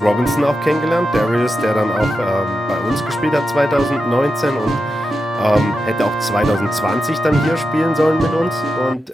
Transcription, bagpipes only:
0.00 8.94 A#2 medium
0.00 8.94 A#3 medium
0.00 8.94 F4 medium
0.00 0.22 A#4 medium
0.22 0.40 A#4 medium
0.22 0.26 C5 medium
0.40 0.48 D5 medium
0.48 1.14 C5 loud
1.14 1.28 D5 loud
1.28 1.35 F5 medium
1.35 1.97 D#5 loud
1.97 2.11 F5 loud
1.97 2.00 G5 loud
2.11 2.15 G5 medium
2.15 2.23 F5 medium
2.23 2.90 D#5 loud
2.90 3.07 D5 loud
3.07 3.18 A#4 medium
3.07 3.11 F5 medium
3.18 3.26 C5 medium
3.26 3.73 A#4 medium
3.73 3.78 F5 loud
3.78 3.97 D5 loud
3.97 4.59 D#5 medium
3.97 4.00 F5 medium
4.59 4.67 D5 medium
4.67 5.04 C5 loud
5.04 5.11 D#5 medium
5.11 5.55 D5 loud
5.55 5.74 A#4 medium
5.74 6.43 C5 loud
5.74 5.77 D5 loud
6.43 6.54 D5 loud
6.54 6.58 G5 medium
6.58 6.66 F5 medium
6.66 7.33 D#5 loud
7.33 7.44 F5 loud
7.44 7.54 F5 medium
7.44 7.47 G5 medium
7.54 8.20 D#5 loud
8.20 8.42 D5 medium
8.42 8.94 D#5 loud

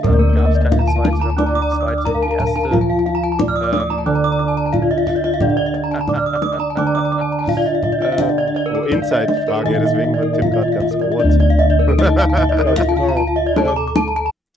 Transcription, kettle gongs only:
0.00 0.66 D3 medium
0.00 2.00 A#4 medium
0.09 4.04 D2 loud
0.72 0.80 D#4 medium
2.05 2.13 D#4 soft
2.71 4.68 F4 medium
3.39 3.47 D#4 soft
4.06 6.03 D3 medium
4.74 4.82 D#4 soft
5.41 7.43 D4 medium
6.08 6.16 D#4 medium
6.77 8.88 D3 medium
7.47 7.55 D#4 soft
8.19 10.39 D4 medium
8.90 8.98 D#4 medium
9.66 11.95 A#2 medium
10.42 10.50 D#4 soft
11.18 13.52 D4 medium
11.24 14.31 D2 loud
11.97 12.05 D#4 medium
13.56 13.64 D#4 soft

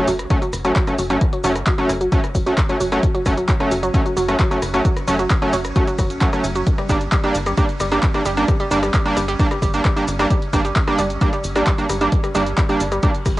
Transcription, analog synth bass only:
0.08 0.26 F#1 medium
0.53 0.72 F#1 medium
0.99 1.17 F#1 loud
1.44 1.63 F#1 loud
1.89 2.08 F#1 medium
2.35 2.54 F#1 medium
2.80 2.99 F#1 loud
3.26 3.45 F#1 loud
3.71 3.90 F#1 medium
4.17 4.35 F#1 medium
4.62 4.81 F#1 loud
5.08 5.26 F#1 loud
5.53 5.72 F#1 medium
5.99 6.17 F#1 medium
6.44 6.63 F#1 loud
6.89 7.08 G1 loud
7.35 7.54 G1 medium
7.80 7.99 G1 medium
8.26 8.44 G1 loud
8.71 8.90 G1 loud
9.17 9.35 G1 medium
9.62 9.81 G1 medium
10.08 10.26 G1 loud
10.53 10.72 G1 loud
10.99 11.17 G1 medium
11.44 11.63 G1 medium
11.90 12.08 G1 loud
12.35 12.54 G1 loud
12.80 12.99 G1 medium
13.26 13.40 G1 medium

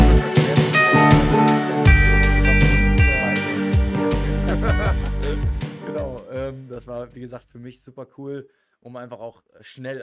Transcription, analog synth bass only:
0.00 0.16 A1 loud
1.11 1.28 D1 medium
1.86 2.95 G1 medium
2.98 3.16 D1 medium
4.11 5.57 G1 medium
5.98 6.16 D1 medium
6.74 7.45 G1 medium
7.49 7.66 G1 medium
7.69 7.84 G1 medium

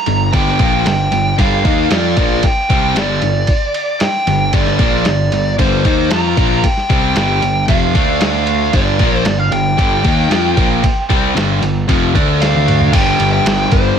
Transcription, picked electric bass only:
0.07 0.31 G1 medium
0.33 0.57 G1 medium
0.59 0.84 A#1 medium
0.86 1.10 G1 medium
1.12 1.36 G1 medium
1.39 1.63 G1 medium
1.65 1.89 D#2 medium
1.90 2.15 F2 medium
2.17 2.41 A#1 medium
2.43 muted picked electric bass stroke soft
2.70 2.94 C2 medium
2.95 3.20 G1 medium
3.22 3.46 G1 medium
4.01 muted picked electric bass stroke soft
4.27 4.51 G1 medium
4.53 4.77 G1 medium
4.79 5.04 A#1 medium
5.06 5.30 G1 medium
5.33 5.57 G1 medium
5.59 5.83 G1 medium
5.85 6.09 D#2 loud
6.11 6.35 F2 medium
6.37 6.62 A#1 medium
6.64 muted picked electric bass stroke soft
6.90 7.14 C2 medium
7.15 7.40 G1 medium
7.42 7.66 G1 medium
7.69 7.93 F1 medium
7.95 8.70 D2 loud
8.74 8.98 G1 medium
9.00 9.24 A#1 loud
9.25 9.50 G1 medium
9.51 9.76 G1 medium
9.78 10.03 G1 medium
10.05 10.29 D#2 medium
10.30 10.55 F2 medium
10.57 10.81 A#1 medium
10.83 muted picked electric bass stroke soft
11.10 11.34 C2 medium
11.35 11.60 G1 medium
11.62 11.86 G1 medium
11.88 12.13 F1 medium
12.15 12.89 D2 loud
12.93 13.12 G1 medium
13.20 13.39 G1 medium
13.46 13.65 G1 medium
13.72 13.91 G1 medium

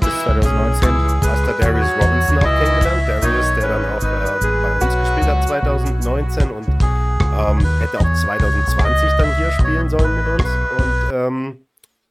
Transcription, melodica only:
0.45 1.25 G#4 medium
1.24 1.64 B4 medium
1.64 1.72 C#5 medium
1.74 1.81 B4 medium
1.81 2.44 C#5 loud
2.45 2.84 D#5 loud
2.85 3.24 E5 loud
3.23 3.63 C#5 loud
3.63 4.02 B4 medium
4.03 5.18 B4 medium
6.82 7.58 G#4 medium
7.57 7.61 C#5 medium
7.64 7.98 B4 medium
7.97 8.01 D#5 medium
8.03 8.84 C#5 medium
8.84 9.23 D#5 loud
9.23 9.59 E5 loud
9.64 9.81 C#5 loud
10.04 10.37 B4 loud
10.38 10.41 C#5 medium
10.44 11.11 B4 medium

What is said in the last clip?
bis 2019. Hast da Darius Robinson auch kennengelernt. Darius, der dann auch ähm, bei uns gespielt hat 2019 und ähm, hätte auch 2020 dann hier spielen sollen mit uns. Und ähm,